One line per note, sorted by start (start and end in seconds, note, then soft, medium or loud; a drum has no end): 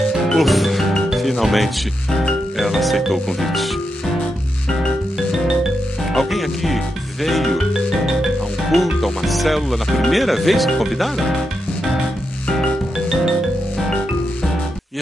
0.00 0.29 C5 loud
0.14 0.41 G#2 medium
0.14 0.37 C4 medium
0.14 0.38 F4 medium
0.14 0.38 G#4 medium
0.14 cowbell medium
0.14 high conga medium
0.14 short guiro medium
0.31 0.47 G#4 loud
0.31 short guiro medium
0.47 0.99 G2 loud
0.47 0.63 G4 loud
0.47 cowbell loud
0.47 long guiro medium
0.64 0.79 B4 medium
0.79 1.02 B3 medium
0.79 1.02 D4 medium
0.79 1.02 G4 medium
0.79 0.95 G4 medium
0.79 cowbell medium
0.79 high conga medium
0.79 short guiro medium
0.95 1.11 G4 loud
0.95 high conga medium
0.95 short guiro medium
1.12 1.38 B2 loud
1.12 1.58 B4 medium
1.12 cowbell medium
1.12 long guiro medium
1.43 1.70 B2 medium
1.43 1.67 B3 medium
1.43 1.67 D4 medium
1.43 1.67 G4 medium
1.43 cowbell medium
1.43 low conga loud
1.43 short guiro medium
1.60 low conga medium
1.60 short guiro medium
1.76 2.29 C2 medium
1.76 long guiro medium
2.08 2.32 C4 medium
2.08 2.32 D#4 medium
2.08 2.32 G4 medium
2.08 2.27 G4 medium
2.08 high conga medium
2.08 short guiro medium
2.25 2.60 G4 loud
2.25 short guiro medium
2.41 2.76 G2 medium
2.41 long guiro medium
2.58 2.74 B4 loud
2.58 high conga medium
2.73 3.00 C2 medium
2.73 2.96 C4 medium
2.73 2.96 D#4 medium
2.73 2.97 G4 medium
2.73 2.89 C5 medium
2.73 high conga medium
2.73 short guiro medium
2.90 3.05 C5 medium
2.90 short guiro medium
3.06 3.58 G1 medium
3.06 3.36 B4 medium
3.06 long guiro medium
3.38 3.61 B3 medium
3.38 3.62 D4 medium
3.38 3.62 G4 medium
3.38 high conga medium
3.38 short guiro medium
3.55 3.70 G4 medium
3.55 short guiro medium
3.71 4.05 D2 medium
3.71 4.16 F4 medium
3.71 long guiro medium
4.03 4.30 G1 medium
4.03 4.26 B3 medium
4.03 4.27 D4 medium
4.03 4.27 F4 medium
4.03 high conga medium
4.03 short guiro medium
4.20 short guiro medium
4.36 4.88 C2 medium
4.36 long guiro medium
4.68 4.91 C4 medium
4.68 4.91 D#4 medium
4.68 4.92 G4 medium
4.68 4.76 G4 medium
4.68 high conga medium
4.68 short guiro medium
4.85 5.15 G4 medium
4.85 short guiro medium
5.01 5.34 G2 medium
5.01 long guiro medium
5.18 5.35 B4 loud
5.18 high conga medium
5.33 5.59 C2 medium
5.33 5.56 C4 medium
5.33 5.56 D#4 medium
5.33 5.56 F4 medium
5.33 5.49 C5 medium
5.33 high conga medium
5.33 short guiro medium
5.50 5.65 C5 loud
5.50 short guiro medium
5.66 6.18 G1 medium
5.66 5.96 B4 medium
5.66 long guiro medium
5.98 6.21 B3 medium
5.98 6.21 D4 medium
5.98 6.21 G4 medium
5.98 high conga medium
5.98 short guiro medium
6.15 6.30 G4 medium
6.15 short guiro medium
6.31 6.65 D2 medium
6.31 6.76 F4 medium
6.31 long guiro medium
6.47 high conga medium
6.63 6.90 G1 medium
6.63 6.86 B3 medium
6.63 6.87 D4 medium
6.63 6.87 G4 medium
6.63 high conga medium
6.63 short guiro medium
6.81 short guiro medium
6.96 7.48 C2 medium
6.96 high timbale medium
6.96 long guiro medium
7.27 7.51 C4 medium
7.27 7.51 D#4 medium
7.27 7.43 G4 medium
7.27 7.51 G4 medium
7.27 high conga medium
7.27 high timbale medium
7.27 short guiro medium
7.45 7.62 G4 medium
7.45 high timbale medium
7.45 short guiro medium
7.60 7.95 G2 medium
7.60 7.76 G#4 loud
7.60 high timbale medium
7.60 long guiro medium
7.76 7.92 B4 loud
7.92 8.19 C2 medium
7.92 8.16 C4 medium
7.92 8.16 D#4 medium
7.92 8.16 G4 medium
7.92 8.07 C5 medium
7.92 high conga medium
7.92 high timbale medium
7.92 low timbale medium
7.92 short guiro medium
8.09 8.16 C5 loud
8.09 high timbale medium
8.09 short guiro medium
8.24 8.78 G1 medium
8.24 8.55 B4 loud
8.24 high timbale medium
8.24 long guiro medium
8.58 8.81 B3 medium
8.58 8.82 D4 medium
8.58 8.82 G4 medium
8.58 high conga medium
8.58 high timbale medium
8.58 short guiro medium
8.74 8.90 G4 medium
8.74 high timbale medium
8.74 short guiro medium
8.90 9.25 D2 medium
8.90 9.36 F4 medium
8.90 high timbale medium
8.90 long guiro medium
9.23 9.50 G1 medium
9.23 9.46 B3 medium
9.23 9.46 D4 medium
9.23 9.46 F4 medium
9.23 high conga medium
9.23 high timbale medium
9.23 low timbale medium
9.23 short guiro medium
9.40 high timbale medium
9.40 short guiro medium
9.56 10.08 C2 medium
9.56 high timbale medium
9.56 long guiro medium
9.88 10.11 C4 medium
9.88 10.11 D#4 medium
9.88 9.95 G4 medium
9.88 10.12 G4 medium
9.88 high conga medium
9.88 high timbale medium
9.88 short guiro medium
10.04 10.35 G4 medium
10.04 high timbale medium
10.04 short guiro medium
10.21 10.55 G2 medium
10.21 high timbale medium
10.21 long guiro medium
10.37 10.54 B4 medium
10.37 high conga medium
10.52 10.80 C2 medium
10.52 10.76 C4 medium
10.52 10.76 D#4 medium
10.52 10.77 G4 medium
10.52 10.70 C5 medium
10.52 high conga medium
10.52 high timbale medium
10.52 low timbale medium
10.52 short guiro medium
10.68 11.79 G4 medium
10.68 high timbale medium
10.68 short guiro medium
10.86 11.38 C2 medium
10.86 high timbale medium
10.86 long guiro medium
11.18 11.41 C4 medium
11.18 11.42 D#4 medium
11.18 11.42 G4 medium
11.18 high conga medium
11.18 high timbale medium
11.18 short guiro medium
11.35 high timbale medium
11.35 short guiro medium
11.51 11.85 G2 medium
11.51 high timbale medium
11.51 long guiro medium
11.68 high conga medium
11.83 12.09 C2 medium
11.83 12.06 C4 medium
11.83 12.06 D#4 medium
11.83 12.06 G4 medium
11.83 high timbale medium
11.83 short guiro medium
11.89 low conga medium
11.99 low conga medium
11.99 high timbale medium
11.99 short guiro medium
12.16 12.68 C2 medium
12.16 long guiro medium
12.48 12.71 C4 medium
12.48 12.71 D#4 medium
12.48 12.62 G4 medium
12.48 12.71 G4 medium
12.48 high conga medium
12.48 short guiro medium
12.64 12.94 G4 loud
12.64 short guiro medium
12.81 13.07 D#2 medium
12.81 low conga medium
12.81 long guiro medium
12.95 13.03 B4 loud
12.95 high conga medium
13.12 13.40 G2 medium
13.12 13.36 C4 medium
13.12 13.36 D#4 medium
13.12 13.36 F4 medium
13.12 13.19 C5 medium
13.12 high conga medium
13.12 short guiro medium
13.28 13.44 C5 loud
13.28 short guiro medium
13.44 13.98 G1 medium
13.44 13.75 B4 medium
13.44 long guiro medium
13.77 14.01 B3 medium
13.77 14.01 D4 medium
13.77 14.01 G4 medium
13.77 high conga medium
13.77 short guiro medium
13.92 14.09 G4 medium
13.92 short guiro medium
14.09 14.37 B1 medium
14.09 14.55 F4 medium
14.09 low conga medium
14.09 long guiro medium
14.42 14.69 D2 loud
14.42 14.65 B3 medium
14.42 14.66 D4 medium
14.42 14.66 G4 medium
14.42 high conga medium
14.42 short guiro medium
14.59 short guiro medium
14.75 14.79 C2 loud
14.75 long guiro medium